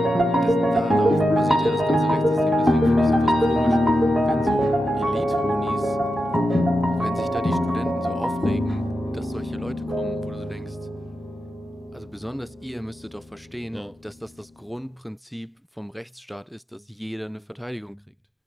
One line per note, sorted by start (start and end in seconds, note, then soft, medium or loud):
0.00 0.89 A#2 medium
0.00 0.15 F3 medium
0.00 0.34 C#4 medium
0.00 0.48 A#4 medium
0.00 0.05 C#5 medium
0.00 0.19 F5 medium
0.00 0.34 A#5 medium
0.05 0.28 C#5 medium
0.15 0.45 F3 medium
0.19 0.42 F5 medium
0.34 0.65 C#4 medium
0.34 0.57 A#5 medium
0.48 0.71 A#4 medium
0.63 0.86 C#5 medium
0.76 0.91 F5 medium
0.90 2.61 G#2 medium
0.90 1.15 G#5 medium
1.05 1.29 A#4 medium
1.11 1.42 D#3 medium
1.20 1.44 D#5 medium
1.30 1.61 D#4 medium
1.36 1.59 G#5 medium
1.51 1.74 A#5 medium
1.65 1.88 A#4 medium
1.80 2.02 D#5 medium
1.90 2.20 D#3 medium
1.90 2.17 G#5 medium
2.09 2.39 D#4 medium
2.09 2.32 A#5 medium
2.24 2.46 A#4 medium
2.38 2.60 D#5 medium
2.52 2.66 G#5 medium
2.67 4.38 D#2 medium
2.67 2.89 G5 medium
2.82 3.04 A#4 medium
2.86 3.16 A#2 medium
2.97 3.19 D#5 medium
3.06 3.37 D#4 medium
3.13 3.34 G5 medium
3.28 3.49 A#5 medium
3.42 3.63 A#4 medium
3.56 3.78 D#5 medium
3.67 3.96 A#2 soft
3.72 3.93 G5 medium
3.87 4.16 D#4 medium
3.87 4.08 A#5 medium
4.02 4.23 A#4 medium
4.16 4.37 D#5 medium
4.29 4.42 G5 medium
4.47 6.28 C#2 medium
4.47 4.68 G#5 medium
4.59 4.94 G#2 soft
4.59 4.81 C#5 soft
4.73 4.96 F5 medium
4.87 5.11 G#5 medium
5.02 5.26 C#6 medium
5.15 5.41 C#5 medium
5.33 5.58 F5 soft
5.44 5.77 G#2 soft
5.49 5.74 G#5 soft
5.67 5.91 C#6 medium
5.83 6.07 C#5 soft
5.99 6.24 F5 soft
6.16 6.31 G#5 soft
6.34 8.40 A#1 medium
6.34 6.59 A#5 soft
6.50 6.76 C#5 soft
6.55 6.90 F2 soft
6.66 6.93 F5 soft
6.83 7.10 A#5 soft
7.00 7.27 C#6 medium
7.18 7.45 C#5 soft
7.35 7.63 F5 soft
7.45 7.83 F2 soft
7.52 7.80 A#5 soft
7.69 7.98 C#6 soft
7.86 8.16 C#5 soft
8.05 8.34 F5 soft
8.24 8.42 A#5 soft
8.43 13.10 G#1 soft
8.43 13.10 D#2 soft
9.88 14.24 G#4 soft
9.88 14.26 C5 soft
9.88 14.26 D#5 soft